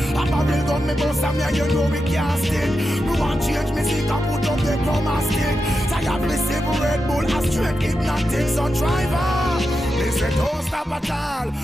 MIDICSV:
0, 0, Header, 1, 5, 480
1, 0, Start_track
1, 0, Key_signature, -4, "major"
1, 0, Tempo, 755668
1, 964, Time_signature, 6, 3, 24, 8
1, 6654, End_track
2, 0, Start_track
2, 0, Title_t, "Tonewheel organ"
2, 0, Program_c, 0, 16
2, 0, Note_on_c, 0, 70, 47
2, 0, Note_on_c, 0, 74, 46
2, 0, Note_on_c, 0, 79, 43
2, 0, Note_on_c, 0, 84, 51
2, 938, Note_off_c, 0, 84, 0
2, 951, Note_off_c, 0, 74, 0
2, 951, Note_off_c, 0, 79, 0
2, 972, Note_on_c, 0, 75, 41
2, 977, Note_on_c, 0, 82, 43
2, 978, Note_on_c, 0, 85, 55
2, 2394, Note_off_c, 0, 75, 0
2, 2397, Note_off_c, 0, 85, 0
2, 2401, Note_on_c, 0, 77, 43
2, 2401, Note_on_c, 0, 84, 49
2, 3100, Note_off_c, 0, 70, 0
2, 3110, Note_off_c, 0, 82, 0
2, 3116, Note_off_c, 0, 77, 0
2, 3129, Note_on_c, 0, 78, 44
2, 3130, Note_on_c, 0, 75, 44
2, 3135, Note_on_c, 0, 68, 50
2, 3841, Note_off_c, 0, 75, 0
2, 3841, Note_off_c, 0, 78, 0
2, 3846, Note_on_c, 0, 77, 45
2, 3850, Note_on_c, 0, 72, 46
2, 4543, Note_off_c, 0, 84, 0
2, 4557, Note_off_c, 0, 68, 0
2, 4561, Note_off_c, 0, 72, 0
2, 4576, Note_on_c, 0, 84, 52
2, 4578, Note_on_c, 0, 75, 49
2, 4579, Note_on_c, 0, 69, 53
2, 5272, Note_off_c, 0, 77, 0
2, 5284, Note_on_c, 0, 70, 52
2, 5285, Note_off_c, 0, 75, 0
2, 5286, Note_off_c, 0, 69, 0
2, 5288, Note_on_c, 0, 61, 47
2, 5289, Note_on_c, 0, 80, 48
2, 6654, Note_off_c, 0, 61, 0
2, 6654, Note_off_c, 0, 70, 0
2, 6654, Note_off_c, 0, 80, 0
2, 6654, Note_off_c, 0, 84, 0
2, 6654, End_track
3, 0, Start_track
3, 0, Title_t, "String section"
3, 0, Program_c, 1, 48
3, 9, Note_on_c, 1, 56, 53
3, 13, Note_on_c, 1, 62, 55
3, 18, Note_on_c, 1, 65, 65
3, 491, Note_off_c, 1, 65, 0
3, 510, Note_on_c, 1, 70, 72
3, 701, Note_off_c, 1, 56, 0
3, 703, Note_off_c, 1, 62, 0
3, 737, Note_off_c, 1, 70, 0
3, 747, Note_on_c, 1, 72, 78
3, 976, Note_off_c, 1, 72, 0
3, 984, Note_on_c, 1, 61, 57
3, 991, Note_on_c, 1, 70, 76
3, 1492, Note_off_c, 1, 70, 0
3, 1669, Note_off_c, 1, 61, 0
3, 2419, Note_on_c, 1, 65, 63
3, 2420, Note_on_c, 1, 68, 84
3, 2422, Note_on_c, 1, 60, 65
3, 2636, Note_off_c, 1, 68, 0
3, 2660, Note_off_c, 1, 65, 0
3, 2667, Note_on_c, 1, 65, 75
3, 2896, Note_off_c, 1, 65, 0
3, 2903, Note_on_c, 1, 67, 75
3, 3108, Note_off_c, 1, 60, 0
3, 3134, Note_off_c, 1, 67, 0
3, 3146, Note_on_c, 1, 63, 61
3, 3150, Note_on_c, 1, 60, 57
3, 3150, Note_on_c, 1, 68, 84
3, 3831, Note_off_c, 1, 63, 0
3, 3833, Note_off_c, 1, 60, 0
3, 3858, Note_off_c, 1, 68, 0
3, 3863, Note_on_c, 1, 60, 50
3, 3864, Note_on_c, 1, 61, 55
3, 3872, Note_on_c, 1, 65, 79
3, 4790, Note_off_c, 1, 60, 0
3, 4790, Note_off_c, 1, 61, 0
3, 4820, Note_off_c, 1, 65, 0
3, 5537, Note_on_c, 1, 68, 66
3, 5756, Note_off_c, 1, 68, 0
3, 5776, Note_on_c, 1, 65, 74
3, 5779, Note_on_c, 1, 56, 50
3, 5784, Note_on_c, 1, 61, 57
3, 6252, Note_off_c, 1, 65, 0
3, 6252, Note_on_c, 1, 70, 79
3, 6468, Note_off_c, 1, 56, 0
3, 6470, Note_off_c, 1, 61, 0
3, 6490, Note_off_c, 1, 70, 0
3, 6498, Note_on_c, 1, 72, 81
3, 6654, Note_off_c, 1, 72, 0
3, 6654, End_track
4, 0, Start_track
4, 0, Title_t, "Tine electric piano"
4, 0, Program_c, 2, 4
4, 0, Control_c, 2, 64, 127
4, 0, Note_on_c, 2, 46, 57
4, 0, Note_on_c, 2, 56, 73
4, 0, Note_on_c, 2, 60, 71
4, 0, Note_on_c, 2, 62, 71
4, 0, Note_on_c, 2, 70, 82
4, 0, Note_on_c, 2, 79, 69
4, 194, Note_off_c, 2, 56, 0
4, 198, Note_off_c, 2, 60, 0
4, 202, Note_off_c, 2, 79, 0
4, 207, Note_off_c, 2, 70, 0
4, 216, Note_off_c, 2, 46, 0
4, 221, Note_off_c, 2, 62, 0
4, 228, Note_on_c, 2, 56, 53
4, 233, Note_on_c, 2, 60, 45
4, 239, Note_on_c, 2, 62, 45
4, 247, Note_on_c, 2, 67, 47
4, 250, Note_on_c, 2, 72, 53
4, 914, Note_off_c, 2, 56, 0
4, 917, Note_off_c, 2, 60, 0
4, 920, Note_off_c, 2, 62, 0
4, 924, Note_off_c, 2, 67, 0
4, 926, Note_off_c, 2, 72, 0
4, 947, Note_on_c, 2, 56, 63
4, 951, Note_on_c, 2, 58, 57
4, 954, Note_on_c, 2, 51, 49
4, 958, Note_on_c, 2, 61, 54
4, 961, Note_on_c, 2, 63, 53
4, 969, Note_on_c, 2, 70, 68
4, 972, Control_c, 2, 64, 0
4, 1063, Control_c, 2, 64, 127
4, 1634, Note_off_c, 2, 56, 0
4, 1636, Note_off_c, 2, 58, 0
4, 1640, Note_off_c, 2, 61, 0
4, 1641, Note_off_c, 2, 63, 0
4, 1645, Note_off_c, 2, 70, 0
4, 1654, Note_off_c, 2, 51, 0
4, 1665, Note_on_c, 2, 68, 62
4, 1673, Note_on_c, 2, 58, 53
4, 1678, Note_on_c, 2, 61, 59
4, 1684, Note_on_c, 2, 63, 56
4, 1689, Note_on_c, 2, 65, 68
4, 1920, Note_on_c, 2, 79, 53
4, 1927, Note_off_c, 2, 65, 0
4, 2034, Note_off_c, 2, 79, 0
4, 2038, Note_on_c, 2, 73, 45
4, 2040, Note_on_c, 2, 65, 40
4, 2040, Note_on_c, 2, 80, 49
4, 2154, Note_off_c, 2, 80, 0
4, 2155, Note_off_c, 2, 73, 0
4, 2156, Note_off_c, 2, 65, 0
4, 2157, Note_off_c, 2, 68, 0
4, 2159, Note_on_c, 2, 82, 51
4, 2161, Note_on_c, 2, 77, 53
4, 2165, Note_on_c, 2, 68, 42
4, 2277, Note_off_c, 2, 77, 0
4, 2279, Note_off_c, 2, 68, 0
4, 2280, Note_on_c, 2, 75, 47
4, 2283, Note_on_c, 2, 67, 42
4, 2357, Note_off_c, 2, 58, 0
4, 2360, Note_off_c, 2, 61, 0
4, 2363, Note_off_c, 2, 63, 0
4, 2385, Note_off_c, 2, 82, 0
4, 2390, Note_on_c, 2, 56, 63
4, 2397, Note_on_c, 2, 60, 54
4, 2402, Note_on_c, 2, 44, 47
4, 2402, Note_on_c, 2, 63, 53
4, 2407, Note_on_c, 2, 65, 54
4, 2412, Note_on_c, 2, 68, 55
4, 2414, Control_c, 2, 64, 0
4, 2450, Note_off_c, 2, 68, 0
4, 2458, Note_on_c, 2, 70, 66
4, 2510, Note_off_c, 2, 75, 0
4, 2512, Note_off_c, 2, 67, 0
4, 2513, Control_c, 2, 64, 127
4, 3076, Note_off_c, 2, 56, 0
4, 3080, Note_off_c, 2, 60, 0
4, 3082, Note_off_c, 2, 63, 0
4, 3085, Note_off_c, 2, 65, 0
4, 3099, Note_off_c, 2, 44, 0
4, 3110, Note_off_c, 2, 70, 0
4, 3116, Note_on_c, 2, 56, 53
4, 3120, Note_on_c, 2, 60, 47
4, 3126, Note_on_c, 2, 63, 48
4, 3128, Note_on_c, 2, 44, 49
4, 3133, Control_c, 2, 64, 0
4, 3135, Note_on_c, 2, 66, 47
4, 3136, Note_on_c, 2, 72, 54
4, 3248, Control_c, 2, 64, 127
4, 3800, Note_off_c, 2, 56, 0
4, 3802, Note_off_c, 2, 60, 0
4, 3805, Note_off_c, 2, 63, 0
4, 3809, Note_off_c, 2, 66, 0
4, 3810, Note_off_c, 2, 72, 0
4, 3822, Note_off_c, 2, 44, 0
4, 3842, Note_on_c, 2, 56, 60
4, 3852, Control_c, 2, 64, 0
4, 3853, Note_on_c, 2, 44, 51
4, 3859, Note_on_c, 2, 65, 57
4, 3868, Note_on_c, 2, 72, 73
4, 3963, Control_c, 2, 64, 127
4, 4523, Note_off_c, 2, 56, 0
4, 4532, Note_off_c, 2, 65, 0
4, 4536, Note_off_c, 2, 72, 0
4, 4545, Note_off_c, 2, 44, 0
4, 4567, Note_on_c, 2, 56, 50
4, 4575, Control_c, 2, 64, 0
4, 4579, Note_on_c, 2, 63, 58
4, 4584, Note_on_c, 2, 65, 53
4, 4592, Note_on_c, 2, 72, 71
4, 4608, Note_off_c, 2, 56, 0
4, 4608, Note_on_c, 2, 57, 58
4, 4670, Control_c, 2, 64, 127
4, 4816, Note_on_c, 2, 81, 54
4, 5035, Note_off_c, 2, 81, 0
4, 5057, Note_on_c, 2, 77, 52
4, 5251, Note_off_c, 2, 63, 0
4, 5254, Note_off_c, 2, 65, 0
4, 5258, Note_off_c, 2, 72, 0
4, 5266, Note_off_c, 2, 57, 0
4, 5275, Note_off_c, 2, 77, 0
4, 5277, Note_on_c, 2, 58, 76
4, 5282, Note_on_c, 2, 61, 68
4, 5291, Note_on_c, 2, 46, 60
4, 5291, Note_on_c, 2, 65, 72
4, 5293, Note_on_c, 2, 68, 70
4, 5295, Control_c, 2, 64, 0
4, 5299, Note_on_c, 2, 72, 86
4, 5411, Control_c, 2, 64, 127
4, 5961, Note_off_c, 2, 58, 0
4, 5963, Note_off_c, 2, 61, 0
4, 5967, Note_off_c, 2, 65, 0
4, 5969, Note_off_c, 2, 68, 0
4, 5972, Note_off_c, 2, 72, 0
4, 5984, Note_off_c, 2, 46, 0
4, 5994, Note_on_c, 2, 58, 53
4, 5997, Note_on_c, 2, 61, 52
4, 6007, Note_on_c, 2, 65, 50
4, 6009, Note_on_c, 2, 68, 46
4, 6017, Note_on_c, 2, 72, 56
4, 6654, Note_off_c, 2, 58, 0
4, 6654, Note_off_c, 2, 61, 0
4, 6654, Note_off_c, 2, 65, 0
4, 6654, Note_off_c, 2, 68, 0
4, 6654, Note_off_c, 2, 72, 0
4, 6654, End_track
5, 0, Start_track
5, 0, Title_t, "Fingered electric bass"
5, 0, Program_c, 3, 33
5, 3, Note_on_c, 3, 36, 62
5, 224, Note_off_c, 3, 36, 0
5, 241, Note_on_c, 3, 38, 65
5, 463, Note_off_c, 3, 38, 0
5, 486, Note_on_c, 3, 36, 66
5, 706, Note_off_c, 3, 36, 0
5, 723, Note_on_c, 3, 38, 67
5, 945, Note_off_c, 3, 38, 0
5, 963, Note_on_c, 3, 39, 68
5, 1418, Note_off_c, 3, 39, 0
5, 1448, Note_on_c, 3, 41, 62
5, 1667, Note_off_c, 3, 41, 0
5, 1689, Note_on_c, 3, 43, 67
5, 1908, Note_off_c, 3, 43, 0
5, 1930, Note_on_c, 3, 29, 67
5, 2148, Note_off_c, 3, 29, 0
5, 2168, Note_on_c, 3, 31, 65
5, 2387, Note_off_c, 3, 31, 0
5, 2406, Note_on_c, 3, 32, 72
5, 2860, Note_off_c, 3, 32, 0
5, 2888, Note_on_c, 3, 34, 64
5, 3108, Note_off_c, 3, 34, 0
5, 3125, Note_on_c, 3, 32, 68
5, 3346, Note_off_c, 3, 32, 0
5, 3368, Note_on_c, 3, 29, 67
5, 3588, Note_off_c, 3, 29, 0
5, 3607, Note_on_c, 3, 30, 66
5, 3828, Note_off_c, 3, 30, 0
5, 3850, Note_on_c, 3, 32, 81
5, 4303, Note_off_c, 3, 32, 0
5, 4332, Note_on_c, 3, 36, 65
5, 4550, Note_off_c, 3, 36, 0
5, 4571, Note_on_c, 3, 29, 80
5, 4790, Note_off_c, 3, 29, 0
5, 4808, Note_on_c, 3, 31, 70
5, 5028, Note_off_c, 3, 31, 0
5, 5050, Note_on_c, 3, 33, 65
5, 5269, Note_off_c, 3, 33, 0
5, 5288, Note_on_c, 3, 34, 79
5, 5743, Note_off_c, 3, 34, 0
5, 5773, Note_on_c, 3, 36, 62
5, 5991, Note_off_c, 3, 36, 0
5, 6010, Note_on_c, 3, 37, 72
5, 6229, Note_off_c, 3, 37, 0
5, 6250, Note_on_c, 3, 36, 72
5, 6470, Note_off_c, 3, 36, 0
5, 6489, Note_on_c, 3, 37, 72
5, 6654, Note_off_c, 3, 37, 0
5, 6654, End_track
0, 0, End_of_file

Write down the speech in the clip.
I'm a barrel gun me bust and me and you know we can't stick. Me want change me zinc and put up the chroma stick. Tired me sip Red Bull, a straight hypnotic. So driver, me say don't stop at all.